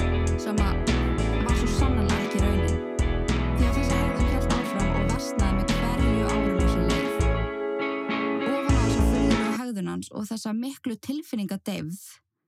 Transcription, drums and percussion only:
0.27 closed hi-hat
0.58 kick, closed hi-hat
0.87 snare, closed hi-hat
1.18 open hi-hat
1.49 kick, closed hi-hat
1.78 kick, closed hi-hat
2.09 snare, closed hi-hat
2.24 snare
2.39 kick, closed hi-hat
2.68 closed hi-hat
2.99 kick, closed hi-hat
3.28 snare, closed hi-hat
3.60 kick, open hi-hat
3.90 closed hi-hat
4.19 kick, closed hi-hat
4.50 snare, closed hi-hat
4.65 snare
4.80 closed hi-hat
5.10 closed hi-hat
5.39 kick, closed hi-hat
5.68 snare, closed hi-hat
5.99 kick, open hi-hat
6.29 closed hi-hat
6.59 kick, closed hi-hat
6.90 snare, closed hi-hat
7.05 snare
7.20 kick, closed hi-hat
8.69 kick, crash, ride
8.99 kick, ride
9.15 ride
9.31 snare, ride
9.44 snare, ride

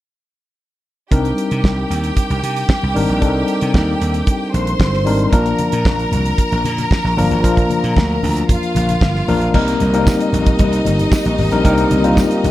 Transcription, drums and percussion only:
1.12 kick, closed hi-hat
1.25 closed hi-hat
1.38 closed hi-hat
1.51 closed hi-hat
1.64 kick, snare
1.91 closed hi-hat
2.04 closed hi-hat
2.17 kick, closed hi-hat
2.30 closed hi-hat
2.44 closed hi-hat
2.56 closed hi-hat
2.69 kick, snare
2.96 open hi-hat
3.09 closed hi-hat
3.22 kick, closed hi-hat
3.48 closed hi-hat
3.61 closed hi-hat
3.74 kick, snare
4.01 closed hi-hat
4.14 closed hi-hat
4.27 kick, closed hi-hat
4.54 closed hi-hat
4.67 closed hi-hat
4.80 kick, snare
4.94 snare
5.07 open hi-hat
5.19 closed hi-hat
5.33 kick, closed hi-hat
5.46 closed hi-hat
5.59 closed hi-hat, muted conga, high conga
5.72 closed hi-hat
5.85 kick, snare, muted conga, high conga
5.99 closed hi-hat
6.12 closed hi-hat, muted conga, high conga, low conga
6.26 closed hi-hat
6.38 kick, closed hi-hat, muted conga
6.52 closed hi-hat
6.64 closed hi-hat, high conga
6.78 closed hi-hat, high conga
6.91 kick, snare
7.06 snare
7.17 open hi-hat, muted conga, low conga
7.31 closed hi-hat
7.43 kick, closed hi-hat, muted conga
7.57 kick, closed hi-hat
7.70 closed hi-hat, high conga
7.84 closed hi-hat
7.97 kick, snare, muted conga, high conga
8.23 open hi-hat, muted conga, high conga, low conga
8.36 closed hi-hat
8.49 kick, closed hi-hat, muted conga, low conga
8.63 closed hi-hat
8.75 closed hi-hat, muted conga, high conga
8.89 closed hi-hat, high conga
9.01 kick, snare
9.16 snare
9.28 open hi-hat, muted conga, low conga
9.41 closed hi-hat
9.54 kick, crash, muted conga
9.68 closed hi-hat
9.80 closed hi-hat, high conga
9.94 closed hi-hat
10.07 kick, snare, tambourine, high conga
10.21 closed hi-hat
10.33 closed hi-hat, muted conga, high conga, low conga
10.46 kick, closed hi-hat
10.59 kick, closed hi-hat, muted conga, low conga
10.73 closed hi-hat
10.85 closed hi-hat, muted conga, high conga
10.99 closed hi-hat, high conga
11.12 kick, snare, tambourine
11.25 closed hi-hat
11.38 open hi-hat, muted conga, low conga
11.52 closed hi-hat
11.64 kick, closed hi-hat, muted conga
11.78 closed hi-hat
11.91 closed hi-hat, muted conga, high conga
12.04 closed hi-hat
12.17 kick, snare, tambourine, muted conga, high conga
12.31 closed hi-hat
12.44 closed hi-hat, high conga, low conga

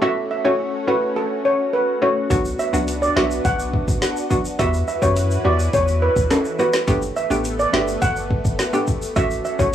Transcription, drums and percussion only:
2.30 kick, closed hi-hat, shaker
2.45 shaker
2.59 shaker
2.74 shaker
2.88 closed hi-hat, shaker
3.03 shaker
3.17 snare
3.31 shaker
3.45 kick, closed hi-hat, shaker
3.59 shaker
3.73 kick
3.88 kick, shaker
4.02 snare, closed hi-hat, shaker
4.17 shaker
4.31 kick, shaker
4.45 shaker
4.59 kick, closed hi-hat, shaker
4.74 shaker
4.88 shaker
5.02 kick, shaker
5.16 closed hi-hat, shaker
5.31 shaker
5.59 shaker
5.73 kick, closed hi-hat, shaker
5.88 shaker
6.16 kick, shaker
6.31 snare, closed hi-hat, high timbale, shaker
6.45 shaker
6.59 shaker
6.73 snare, shaker
6.88 kick, closed hi-hat, shaker
7.02 shaker
7.16 shaker
7.31 shaker
7.44 closed hi-hat, shaker
7.59 shaker
7.74 snare
7.88 shaker
8.02 kick, closed hi-hat, shaker
8.16 shaker
8.31 kick
8.45 kick, shaker
8.59 snare, closed hi-hat, shaker
8.73 shaker
8.87 kick, shaker
9.02 shaker
9.16 kick, closed hi-hat, shaker
9.31 shaker
9.45 shaker
9.59 kick, shaker

